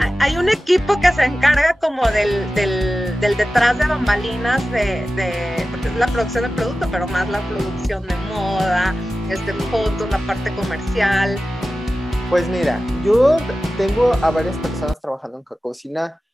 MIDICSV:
0, 0, Header, 1, 5, 480
1, 0, Start_track
1, 0, Tempo, 503778
1, 15, Time_signature, 4, 2, 24, 8
1, 14230, End_track
2, 0, Start_track
2, 0, Title_t, "Overdriven electric guitar"
2, 0, Program_c, 0, 29
2, 0, Note_on_c, 0, 43, 94
2, 237, Note_off_c, 0, 43, 0
2, 241, Note_on_c, 0, 40, 94
2, 478, Note_off_c, 0, 40, 0
2, 723, Note_on_c, 0, 43, 85
2, 963, Note_on_c, 0, 47, 95
2, 966, Note_off_c, 0, 43, 0
2, 1449, Note_off_c, 0, 47, 0
2, 1932, Note_on_c, 0, 47, 87
2, 1943, Note_on_c, 0, 54, 88
2, 1957, Note_on_c, 0, 59, 112
2, 3135, Note_off_c, 0, 54, 0
2, 3137, Note_off_c, 0, 59, 0
2, 3141, Note_on_c, 0, 59, 94
2, 3160, Note_on_c, 0, 54, 74
2, 3162, Note_off_c, 0, 47, 0
2, 3165, Note_on_c, 0, 47, 70
2, 3379, Note_off_c, 0, 47, 0
2, 3382, Note_off_c, 0, 54, 0
2, 3383, Note_on_c, 0, 47, 75
2, 3397, Note_on_c, 0, 54, 79
2, 3406, Note_off_c, 0, 59, 0
2, 3410, Note_on_c, 0, 59, 79
2, 3852, Note_off_c, 0, 47, 0
2, 3855, Note_on_c, 0, 47, 88
2, 3858, Note_off_c, 0, 54, 0
2, 3869, Note_on_c, 0, 54, 97
2, 3882, Note_off_c, 0, 59, 0
2, 3885, Note_on_c, 0, 59, 99
2, 5049, Note_off_c, 0, 59, 0
2, 5051, Note_off_c, 0, 47, 0
2, 5058, Note_off_c, 0, 54, 0
2, 5061, Note_on_c, 0, 59, 92
2, 5073, Note_on_c, 0, 54, 83
2, 5086, Note_on_c, 0, 47, 75
2, 5285, Note_off_c, 0, 47, 0
2, 5293, Note_off_c, 0, 59, 0
2, 5297, Note_on_c, 0, 47, 73
2, 5300, Note_off_c, 0, 54, 0
2, 5309, Note_on_c, 0, 54, 80
2, 5324, Note_on_c, 0, 59, 89
2, 5531, Note_off_c, 0, 47, 0
2, 5531, Note_on_c, 0, 40, 88
2, 5538, Note_off_c, 0, 54, 0
2, 5545, Note_off_c, 0, 59, 0
2, 5549, Note_on_c, 0, 47, 98
2, 5563, Note_on_c, 0, 52, 96
2, 6728, Note_off_c, 0, 40, 0
2, 6738, Note_off_c, 0, 47, 0
2, 6742, Note_on_c, 0, 40, 83
2, 6757, Note_on_c, 0, 47, 74
2, 6767, Note_off_c, 0, 52, 0
2, 6771, Note_on_c, 0, 52, 80
2, 6969, Note_off_c, 0, 52, 0
2, 6974, Note_off_c, 0, 40, 0
2, 6981, Note_on_c, 0, 52, 91
2, 6982, Note_off_c, 0, 47, 0
2, 6998, Note_on_c, 0, 47, 75
2, 7011, Note_on_c, 0, 40, 70
2, 7453, Note_off_c, 0, 52, 0
2, 7461, Note_off_c, 0, 47, 0
2, 7468, Note_off_c, 0, 40, 0
2, 7708, Note_on_c, 0, 45, 81
2, 7725, Note_on_c, 0, 52, 104
2, 7733, Note_on_c, 0, 57, 102
2, 8895, Note_off_c, 0, 45, 0
2, 8901, Note_off_c, 0, 57, 0
2, 8904, Note_off_c, 0, 52, 0
2, 8913, Note_on_c, 0, 57, 79
2, 8932, Note_on_c, 0, 52, 86
2, 8939, Note_on_c, 0, 45, 73
2, 9138, Note_off_c, 0, 57, 0
2, 9143, Note_off_c, 0, 45, 0
2, 9148, Note_off_c, 0, 52, 0
2, 9154, Note_on_c, 0, 45, 77
2, 9165, Note_on_c, 0, 52, 79
2, 9181, Note_on_c, 0, 57, 88
2, 9618, Note_off_c, 0, 45, 0
2, 9623, Note_off_c, 0, 52, 0
2, 9626, Note_on_c, 0, 47, 83
2, 9631, Note_off_c, 0, 57, 0
2, 9641, Note_on_c, 0, 54, 90
2, 9657, Note_on_c, 0, 59, 96
2, 10817, Note_off_c, 0, 59, 0
2, 10818, Note_off_c, 0, 54, 0
2, 10821, Note_on_c, 0, 59, 84
2, 10837, Note_on_c, 0, 54, 80
2, 10843, Note_off_c, 0, 47, 0
2, 10847, Note_on_c, 0, 47, 68
2, 11055, Note_off_c, 0, 47, 0
2, 11057, Note_off_c, 0, 54, 0
2, 11058, Note_on_c, 0, 47, 74
2, 11079, Note_on_c, 0, 54, 76
2, 11089, Note_off_c, 0, 59, 0
2, 11093, Note_on_c, 0, 59, 81
2, 11537, Note_off_c, 0, 54, 0
2, 11538, Note_off_c, 0, 47, 0
2, 11542, Note_on_c, 0, 47, 86
2, 11552, Note_on_c, 0, 54, 93
2, 11566, Note_off_c, 0, 59, 0
2, 11570, Note_on_c, 0, 59, 102
2, 12724, Note_off_c, 0, 47, 0
2, 12729, Note_off_c, 0, 54, 0
2, 12730, Note_off_c, 0, 59, 0
2, 12741, Note_on_c, 0, 59, 82
2, 12751, Note_on_c, 0, 54, 78
2, 12769, Note_on_c, 0, 47, 73
2, 12965, Note_off_c, 0, 59, 0
2, 12970, Note_off_c, 0, 54, 0
2, 12971, Note_off_c, 0, 47, 0
2, 12982, Note_on_c, 0, 47, 84
2, 12997, Note_on_c, 0, 54, 88
2, 13010, Note_on_c, 0, 59, 84
2, 13205, Note_off_c, 0, 47, 0
2, 13212, Note_off_c, 0, 54, 0
2, 13218, Note_off_c, 0, 59, 0
2, 13224, Note_on_c, 0, 40, 91
2, 13237, Note_on_c, 0, 47, 97
2, 13254, Note_on_c, 0, 52, 103
2, 14230, Note_off_c, 0, 40, 0
2, 14230, Note_off_c, 0, 47, 0
2, 14230, Note_off_c, 0, 52, 0
2, 14230, End_track
3, 0, Start_track
3, 0, Title_t, "Fingered electric bass"
3, 0, Program_c, 1, 33
3, 0, Note_on_c, 1, 31, 81
3, 226, Note_off_c, 1, 31, 0
3, 263, Note_on_c, 1, 28, 89
3, 485, Note_off_c, 1, 28, 0
3, 745, Note_on_c, 1, 31, 87
3, 968, Note_off_c, 1, 31, 0
3, 988, Note_on_c, 1, 35, 97
3, 1434, Note_off_c, 1, 35, 0
3, 1952, Note_on_c, 1, 35, 89
3, 2122, Note_off_c, 1, 35, 0
3, 2201, Note_on_c, 1, 35, 94
3, 2368, Note_off_c, 1, 35, 0
3, 2435, Note_on_c, 1, 35, 94
3, 2605, Note_off_c, 1, 35, 0
3, 2680, Note_on_c, 1, 35, 88
3, 2848, Note_off_c, 1, 35, 0
3, 2925, Note_on_c, 1, 35, 107
3, 3091, Note_off_c, 1, 35, 0
3, 3157, Note_on_c, 1, 35, 84
3, 3327, Note_off_c, 1, 35, 0
3, 3395, Note_on_c, 1, 33, 104
3, 3565, Note_off_c, 1, 33, 0
3, 3638, Note_on_c, 1, 35, 86
3, 3807, Note_off_c, 1, 35, 0
3, 3878, Note_on_c, 1, 35, 90
3, 4048, Note_off_c, 1, 35, 0
3, 4110, Note_on_c, 1, 35, 92
3, 4283, Note_off_c, 1, 35, 0
3, 4354, Note_on_c, 1, 35, 96
3, 4525, Note_off_c, 1, 35, 0
3, 4598, Note_on_c, 1, 35, 79
3, 4768, Note_off_c, 1, 35, 0
3, 4837, Note_on_c, 1, 35, 101
3, 5007, Note_off_c, 1, 35, 0
3, 5073, Note_on_c, 1, 35, 86
3, 5245, Note_off_c, 1, 35, 0
3, 5321, Note_on_c, 1, 33, 96
3, 5490, Note_off_c, 1, 33, 0
3, 5556, Note_on_c, 1, 35, 88
3, 5727, Note_off_c, 1, 35, 0
3, 5797, Note_on_c, 1, 35, 94
3, 5967, Note_off_c, 1, 35, 0
3, 6042, Note_on_c, 1, 35, 89
3, 6210, Note_off_c, 1, 35, 0
3, 6284, Note_on_c, 1, 35, 94
3, 6452, Note_off_c, 1, 35, 0
3, 6516, Note_on_c, 1, 35, 82
3, 6687, Note_off_c, 1, 35, 0
3, 6764, Note_on_c, 1, 35, 93
3, 6932, Note_off_c, 1, 35, 0
3, 6995, Note_on_c, 1, 35, 84
3, 7166, Note_off_c, 1, 35, 0
3, 7237, Note_on_c, 1, 33, 100
3, 7407, Note_off_c, 1, 33, 0
3, 7474, Note_on_c, 1, 35, 83
3, 7645, Note_off_c, 1, 35, 0
3, 7721, Note_on_c, 1, 33, 98
3, 7889, Note_off_c, 1, 33, 0
3, 7968, Note_on_c, 1, 33, 91
3, 8133, Note_off_c, 1, 33, 0
3, 8209, Note_on_c, 1, 33, 98
3, 8374, Note_off_c, 1, 33, 0
3, 8440, Note_on_c, 1, 33, 78
3, 8608, Note_off_c, 1, 33, 0
3, 8677, Note_on_c, 1, 33, 103
3, 8846, Note_off_c, 1, 33, 0
3, 8921, Note_on_c, 1, 33, 91
3, 9088, Note_off_c, 1, 33, 0
3, 9161, Note_on_c, 1, 30, 106
3, 9328, Note_off_c, 1, 30, 0
3, 9394, Note_on_c, 1, 33, 85
3, 9564, Note_off_c, 1, 33, 0
3, 9635, Note_on_c, 1, 35, 94
3, 9804, Note_off_c, 1, 35, 0
3, 9865, Note_on_c, 1, 35, 94
3, 10038, Note_off_c, 1, 35, 0
3, 10107, Note_on_c, 1, 35, 84
3, 10278, Note_off_c, 1, 35, 0
3, 10359, Note_on_c, 1, 35, 82
3, 10526, Note_off_c, 1, 35, 0
3, 10594, Note_on_c, 1, 35, 98
3, 10762, Note_off_c, 1, 35, 0
3, 10832, Note_on_c, 1, 35, 92
3, 11001, Note_off_c, 1, 35, 0
3, 11081, Note_on_c, 1, 33, 109
3, 11246, Note_off_c, 1, 33, 0
3, 11315, Note_on_c, 1, 35, 94
3, 11482, Note_off_c, 1, 35, 0
3, 11557, Note_on_c, 1, 35, 100
3, 11723, Note_off_c, 1, 35, 0
3, 11799, Note_on_c, 1, 35, 89
3, 11964, Note_off_c, 1, 35, 0
3, 12031, Note_on_c, 1, 35, 90
3, 12198, Note_off_c, 1, 35, 0
3, 12280, Note_on_c, 1, 35, 82
3, 12444, Note_off_c, 1, 35, 0
3, 12520, Note_on_c, 1, 35, 107
3, 12683, Note_off_c, 1, 35, 0
3, 12759, Note_on_c, 1, 35, 95
3, 12922, Note_off_c, 1, 35, 0
3, 12993, Note_on_c, 1, 33, 105
3, 13158, Note_off_c, 1, 33, 0
3, 13230, Note_on_c, 1, 35, 81
3, 13395, Note_off_c, 1, 35, 0
3, 13468, Note_on_c, 1, 35, 99
3, 13634, Note_off_c, 1, 35, 0
3, 13709, Note_on_c, 1, 35, 97
3, 13874, Note_off_c, 1, 35, 0
3, 13941, Note_on_c, 1, 35, 87
3, 14108, Note_off_c, 1, 35, 0
3, 14182, Note_on_c, 1, 35, 83
3, 14230, Note_off_c, 1, 35, 0
3, 14230, End_track
4, 0, Start_track
4, 0, Title_t, "Muted overdriven electric guitar strokes"
4, 489, Note_on_c, 9, 29, 53
4, 584, Note_off_c, 9, 29, 0
4, 14230, End_track
5, 0, Start_track
5, 0, Title_t, "Drums"
5, 18, Note_on_c, 9, 36, 101
5, 24, Note_on_c, 9, 42, 59
5, 114, Note_off_c, 9, 36, 0
5, 119, Note_off_c, 9, 42, 0
5, 260, Note_on_c, 9, 36, 87
5, 355, Note_off_c, 9, 36, 0
5, 393, Note_on_c, 9, 38, 28
5, 488, Note_off_c, 9, 38, 0
5, 503, Note_on_c, 9, 42, 68
5, 507, Note_on_c, 9, 38, 107
5, 598, Note_off_c, 9, 42, 0
5, 602, Note_off_c, 9, 38, 0
5, 744, Note_on_c, 9, 36, 91
5, 839, Note_off_c, 9, 36, 0
5, 978, Note_on_c, 9, 42, 55
5, 985, Note_on_c, 9, 36, 94
5, 1073, Note_off_c, 9, 42, 0
5, 1080, Note_off_c, 9, 36, 0
5, 1464, Note_on_c, 9, 49, 78
5, 1469, Note_on_c, 9, 36, 93
5, 1560, Note_off_c, 9, 49, 0
5, 1564, Note_off_c, 9, 36, 0
5, 1947, Note_on_c, 9, 49, 112
5, 1953, Note_on_c, 9, 36, 107
5, 1955, Note_on_c, 9, 82, 97
5, 2042, Note_off_c, 9, 49, 0
5, 2048, Note_off_c, 9, 36, 0
5, 2050, Note_off_c, 9, 82, 0
5, 2080, Note_on_c, 9, 82, 28
5, 2176, Note_off_c, 9, 82, 0
5, 2192, Note_on_c, 9, 82, 76
5, 2200, Note_on_c, 9, 51, 61
5, 2287, Note_off_c, 9, 82, 0
5, 2295, Note_off_c, 9, 51, 0
5, 2426, Note_on_c, 9, 82, 97
5, 2437, Note_on_c, 9, 51, 99
5, 2441, Note_on_c, 9, 38, 116
5, 2521, Note_off_c, 9, 82, 0
5, 2533, Note_off_c, 9, 51, 0
5, 2537, Note_off_c, 9, 38, 0
5, 2552, Note_on_c, 9, 82, 28
5, 2647, Note_off_c, 9, 82, 0
5, 2670, Note_on_c, 9, 82, 68
5, 2678, Note_on_c, 9, 36, 82
5, 2680, Note_on_c, 9, 51, 67
5, 2765, Note_off_c, 9, 82, 0
5, 2773, Note_off_c, 9, 36, 0
5, 2775, Note_off_c, 9, 51, 0
5, 2907, Note_on_c, 9, 82, 83
5, 2923, Note_on_c, 9, 51, 93
5, 3002, Note_off_c, 9, 82, 0
5, 3018, Note_off_c, 9, 51, 0
5, 3045, Note_on_c, 9, 38, 32
5, 3141, Note_off_c, 9, 38, 0
5, 3148, Note_on_c, 9, 82, 68
5, 3161, Note_on_c, 9, 51, 73
5, 3243, Note_off_c, 9, 82, 0
5, 3257, Note_off_c, 9, 51, 0
5, 3383, Note_on_c, 9, 82, 83
5, 3402, Note_on_c, 9, 51, 91
5, 3406, Note_on_c, 9, 38, 118
5, 3478, Note_off_c, 9, 82, 0
5, 3497, Note_off_c, 9, 51, 0
5, 3501, Note_off_c, 9, 38, 0
5, 3631, Note_on_c, 9, 82, 68
5, 3638, Note_on_c, 9, 36, 94
5, 3638, Note_on_c, 9, 51, 82
5, 3726, Note_off_c, 9, 82, 0
5, 3733, Note_off_c, 9, 51, 0
5, 3734, Note_off_c, 9, 36, 0
5, 3866, Note_on_c, 9, 82, 74
5, 3872, Note_on_c, 9, 51, 106
5, 3876, Note_on_c, 9, 36, 114
5, 3962, Note_off_c, 9, 82, 0
5, 3967, Note_off_c, 9, 51, 0
5, 3972, Note_off_c, 9, 36, 0
5, 3992, Note_on_c, 9, 82, 27
5, 4087, Note_off_c, 9, 82, 0
5, 4107, Note_on_c, 9, 82, 61
5, 4120, Note_on_c, 9, 51, 69
5, 4202, Note_off_c, 9, 82, 0
5, 4215, Note_off_c, 9, 51, 0
5, 4354, Note_on_c, 9, 82, 75
5, 4360, Note_on_c, 9, 51, 110
5, 4364, Note_on_c, 9, 38, 118
5, 4449, Note_off_c, 9, 82, 0
5, 4456, Note_off_c, 9, 51, 0
5, 4459, Note_off_c, 9, 38, 0
5, 4477, Note_on_c, 9, 82, 24
5, 4573, Note_off_c, 9, 82, 0
5, 4587, Note_on_c, 9, 82, 64
5, 4594, Note_on_c, 9, 51, 66
5, 4596, Note_on_c, 9, 36, 79
5, 4682, Note_off_c, 9, 82, 0
5, 4689, Note_off_c, 9, 51, 0
5, 4691, Note_off_c, 9, 36, 0
5, 4826, Note_on_c, 9, 82, 83
5, 4838, Note_on_c, 9, 51, 103
5, 4921, Note_off_c, 9, 82, 0
5, 4933, Note_off_c, 9, 51, 0
5, 4969, Note_on_c, 9, 38, 32
5, 5064, Note_off_c, 9, 38, 0
5, 5068, Note_on_c, 9, 82, 66
5, 5084, Note_on_c, 9, 51, 82
5, 5163, Note_off_c, 9, 82, 0
5, 5179, Note_off_c, 9, 51, 0
5, 5312, Note_on_c, 9, 82, 95
5, 5314, Note_on_c, 9, 51, 103
5, 5318, Note_on_c, 9, 38, 116
5, 5407, Note_off_c, 9, 82, 0
5, 5409, Note_off_c, 9, 51, 0
5, 5413, Note_off_c, 9, 38, 0
5, 5553, Note_on_c, 9, 36, 83
5, 5553, Note_on_c, 9, 82, 82
5, 5554, Note_on_c, 9, 51, 76
5, 5648, Note_off_c, 9, 36, 0
5, 5649, Note_off_c, 9, 51, 0
5, 5649, Note_off_c, 9, 82, 0
5, 5783, Note_on_c, 9, 49, 101
5, 5791, Note_on_c, 9, 36, 109
5, 5795, Note_on_c, 9, 82, 88
5, 5878, Note_off_c, 9, 49, 0
5, 5886, Note_off_c, 9, 36, 0
5, 5891, Note_off_c, 9, 82, 0
5, 5920, Note_on_c, 9, 82, 29
5, 6016, Note_off_c, 9, 82, 0
5, 6029, Note_on_c, 9, 51, 68
5, 6032, Note_on_c, 9, 82, 73
5, 6124, Note_off_c, 9, 51, 0
5, 6128, Note_off_c, 9, 82, 0
5, 6265, Note_on_c, 9, 51, 96
5, 6269, Note_on_c, 9, 38, 117
5, 6274, Note_on_c, 9, 82, 81
5, 6360, Note_off_c, 9, 51, 0
5, 6364, Note_off_c, 9, 38, 0
5, 6369, Note_off_c, 9, 82, 0
5, 6402, Note_on_c, 9, 82, 31
5, 6498, Note_off_c, 9, 82, 0
5, 6505, Note_on_c, 9, 51, 65
5, 6512, Note_on_c, 9, 36, 78
5, 6523, Note_on_c, 9, 82, 76
5, 6600, Note_off_c, 9, 51, 0
5, 6608, Note_off_c, 9, 36, 0
5, 6618, Note_off_c, 9, 82, 0
5, 6743, Note_on_c, 9, 51, 92
5, 6759, Note_on_c, 9, 82, 95
5, 6839, Note_off_c, 9, 51, 0
5, 6854, Note_off_c, 9, 82, 0
5, 6870, Note_on_c, 9, 38, 30
5, 6965, Note_off_c, 9, 38, 0
5, 6995, Note_on_c, 9, 51, 71
5, 7005, Note_on_c, 9, 82, 75
5, 7091, Note_off_c, 9, 51, 0
5, 7100, Note_off_c, 9, 82, 0
5, 7232, Note_on_c, 9, 51, 93
5, 7236, Note_on_c, 9, 38, 109
5, 7241, Note_on_c, 9, 82, 97
5, 7328, Note_off_c, 9, 51, 0
5, 7332, Note_off_c, 9, 38, 0
5, 7336, Note_off_c, 9, 82, 0
5, 7474, Note_on_c, 9, 51, 73
5, 7476, Note_on_c, 9, 36, 91
5, 7479, Note_on_c, 9, 82, 79
5, 7569, Note_off_c, 9, 51, 0
5, 7571, Note_off_c, 9, 36, 0
5, 7574, Note_off_c, 9, 82, 0
5, 7717, Note_on_c, 9, 51, 98
5, 7718, Note_on_c, 9, 36, 118
5, 7723, Note_on_c, 9, 82, 94
5, 7813, Note_off_c, 9, 36, 0
5, 7813, Note_off_c, 9, 51, 0
5, 7818, Note_off_c, 9, 82, 0
5, 7958, Note_on_c, 9, 51, 67
5, 7963, Note_on_c, 9, 82, 81
5, 8053, Note_off_c, 9, 51, 0
5, 8058, Note_off_c, 9, 82, 0
5, 8082, Note_on_c, 9, 82, 27
5, 8178, Note_off_c, 9, 82, 0
5, 8190, Note_on_c, 9, 51, 110
5, 8194, Note_on_c, 9, 38, 116
5, 8198, Note_on_c, 9, 82, 93
5, 8285, Note_off_c, 9, 51, 0
5, 8289, Note_off_c, 9, 38, 0
5, 8294, Note_off_c, 9, 82, 0
5, 8433, Note_on_c, 9, 51, 68
5, 8436, Note_on_c, 9, 36, 77
5, 8439, Note_on_c, 9, 82, 73
5, 8528, Note_off_c, 9, 51, 0
5, 8532, Note_off_c, 9, 36, 0
5, 8535, Note_off_c, 9, 82, 0
5, 8564, Note_on_c, 9, 82, 31
5, 8659, Note_off_c, 9, 82, 0
5, 8668, Note_on_c, 9, 51, 95
5, 8677, Note_on_c, 9, 82, 101
5, 8764, Note_off_c, 9, 51, 0
5, 8773, Note_off_c, 9, 82, 0
5, 8794, Note_on_c, 9, 38, 30
5, 8801, Note_on_c, 9, 82, 28
5, 8889, Note_off_c, 9, 38, 0
5, 8896, Note_off_c, 9, 82, 0
5, 8911, Note_on_c, 9, 51, 83
5, 8918, Note_on_c, 9, 82, 75
5, 9007, Note_off_c, 9, 51, 0
5, 9013, Note_off_c, 9, 82, 0
5, 9140, Note_on_c, 9, 51, 104
5, 9144, Note_on_c, 9, 38, 108
5, 9157, Note_on_c, 9, 82, 110
5, 9235, Note_off_c, 9, 51, 0
5, 9239, Note_off_c, 9, 38, 0
5, 9253, Note_off_c, 9, 82, 0
5, 9390, Note_on_c, 9, 51, 75
5, 9395, Note_on_c, 9, 36, 96
5, 9399, Note_on_c, 9, 82, 76
5, 9485, Note_off_c, 9, 51, 0
5, 9491, Note_off_c, 9, 36, 0
5, 9495, Note_off_c, 9, 82, 0
5, 9517, Note_on_c, 9, 82, 33
5, 9612, Note_off_c, 9, 82, 0
5, 9632, Note_on_c, 9, 82, 103
5, 9635, Note_on_c, 9, 57, 94
5, 9637, Note_on_c, 9, 36, 111
5, 9727, Note_off_c, 9, 82, 0
5, 9730, Note_off_c, 9, 57, 0
5, 9732, Note_off_c, 9, 36, 0
5, 9874, Note_on_c, 9, 82, 75
5, 9883, Note_on_c, 9, 51, 67
5, 9969, Note_off_c, 9, 82, 0
5, 9978, Note_off_c, 9, 51, 0
5, 10117, Note_on_c, 9, 82, 101
5, 10124, Note_on_c, 9, 51, 96
5, 10128, Note_on_c, 9, 38, 125
5, 10213, Note_off_c, 9, 82, 0
5, 10219, Note_off_c, 9, 51, 0
5, 10223, Note_off_c, 9, 38, 0
5, 10236, Note_on_c, 9, 82, 31
5, 10331, Note_off_c, 9, 82, 0
5, 10356, Note_on_c, 9, 82, 82
5, 10359, Note_on_c, 9, 36, 80
5, 10362, Note_on_c, 9, 51, 67
5, 10452, Note_off_c, 9, 82, 0
5, 10455, Note_off_c, 9, 36, 0
5, 10458, Note_off_c, 9, 51, 0
5, 10593, Note_on_c, 9, 82, 95
5, 10594, Note_on_c, 9, 51, 91
5, 10688, Note_off_c, 9, 82, 0
5, 10690, Note_off_c, 9, 51, 0
5, 10728, Note_on_c, 9, 38, 33
5, 10824, Note_off_c, 9, 38, 0
5, 10828, Note_on_c, 9, 82, 83
5, 10831, Note_on_c, 9, 51, 72
5, 10924, Note_off_c, 9, 82, 0
5, 10927, Note_off_c, 9, 51, 0
5, 11074, Note_on_c, 9, 82, 97
5, 11076, Note_on_c, 9, 51, 97
5, 11080, Note_on_c, 9, 38, 115
5, 11169, Note_off_c, 9, 82, 0
5, 11172, Note_off_c, 9, 51, 0
5, 11175, Note_off_c, 9, 38, 0
5, 11316, Note_on_c, 9, 36, 89
5, 11316, Note_on_c, 9, 51, 70
5, 11320, Note_on_c, 9, 82, 77
5, 11411, Note_off_c, 9, 51, 0
5, 11412, Note_off_c, 9, 36, 0
5, 11415, Note_off_c, 9, 82, 0
5, 11555, Note_on_c, 9, 51, 99
5, 11556, Note_on_c, 9, 36, 108
5, 11556, Note_on_c, 9, 82, 96
5, 11650, Note_off_c, 9, 51, 0
5, 11651, Note_off_c, 9, 36, 0
5, 11651, Note_off_c, 9, 82, 0
5, 11684, Note_on_c, 9, 82, 31
5, 11779, Note_off_c, 9, 82, 0
5, 11791, Note_on_c, 9, 51, 69
5, 11800, Note_on_c, 9, 82, 73
5, 11887, Note_off_c, 9, 51, 0
5, 11895, Note_off_c, 9, 82, 0
5, 12031, Note_on_c, 9, 51, 102
5, 12035, Note_on_c, 9, 38, 119
5, 12037, Note_on_c, 9, 82, 89
5, 12127, Note_off_c, 9, 51, 0
5, 12131, Note_off_c, 9, 38, 0
5, 12132, Note_off_c, 9, 82, 0
5, 12163, Note_on_c, 9, 82, 31
5, 12258, Note_off_c, 9, 82, 0
5, 12275, Note_on_c, 9, 36, 77
5, 12277, Note_on_c, 9, 51, 66
5, 12278, Note_on_c, 9, 82, 72
5, 12370, Note_off_c, 9, 36, 0
5, 12373, Note_off_c, 9, 51, 0
5, 12373, Note_off_c, 9, 82, 0
5, 12514, Note_on_c, 9, 51, 97
5, 12516, Note_on_c, 9, 82, 102
5, 12610, Note_off_c, 9, 51, 0
5, 12612, Note_off_c, 9, 82, 0
5, 12639, Note_on_c, 9, 38, 31
5, 12735, Note_off_c, 9, 38, 0
5, 12750, Note_on_c, 9, 51, 80
5, 12758, Note_on_c, 9, 82, 78
5, 12845, Note_off_c, 9, 51, 0
5, 12854, Note_off_c, 9, 82, 0
5, 12989, Note_on_c, 9, 82, 97
5, 12991, Note_on_c, 9, 51, 109
5, 12995, Note_on_c, 9, 38, 118
5, 13084, Note_off_c, 9, 82, 0
5, 13087, Note_off_c, 9, 51, 0
5, 13090, Note_off_c, 9, 38, 0
5, 13229, Note_on_c, 9, 36, 91
5, 13229, Note_on_c, 9, 51, 83
5, 13231, Note_on_c, 9, 82, 79
5, 13324, Note_off_c, 9, 36, 0
5, 13324, Note_off_c, 9, 51, 0
5, 13326, Note_off_c, 9, 82, 0
5, 13467, Note_on_c, 9, 36, 112
5, 13469, Note_on_c, 9, 57, 101
5, 13469, Note_on_c, 9, 82, 91
5, 13562, Note_off_c, 9, 36, 0
5, 13564, Note_off_c, 9, 57, 0
5, 13564, Note_off_c, 9, 82, 0
5, 13595, Note_on_c, 9, 82, 33
5, 13690, Note_off_c, 9, 82, 0
5, 13708, Note_on_c, 9, 51, 65
5, 13713, Note_on_c, 9, 82, 77
5, 13804, Note_off_c, 9, 51, 0
5, 13808, Note_off_c, 9, 82, 0
5, 13942, Note_on_c, 9, 82, 85
5, 13945, Note_on_c, 9, 51, 106
5, 13949, Note_on_c, 9, 38, 122
5, 14037, Note_off_c, 9, 82, 0
5, 14040, Note_off_c, 9, 51, 0
5, 14044, Note_off_c, 9, 38, 0
5, 14062, Note_on_c, 9, 82, 29
5, 14158, Note_off_c, 9, 82, 0
5, 14179, Note_on_c, 9, 82, 76
5, 14180, Note_on_c, 9, 36, 86
5, 14181, Note_on_c, 9, 51, 72
5, 14230, Note_off_c, 9, 36, 0
5, 14230, Note_off_c, 9, 51, 0
5, 14230, Note_off_c, 9, 82, 0
5, 14230, End_track
0, 0, End_of_file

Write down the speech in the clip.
hay, un equipo que se encarga como del, del, del detrás de bambalinas de, de, porque es la producción del producto, pero más la producción de moda, este, fotos, la parte comercial. Pues mira, yo tengo a varias personas trabajando en cocina.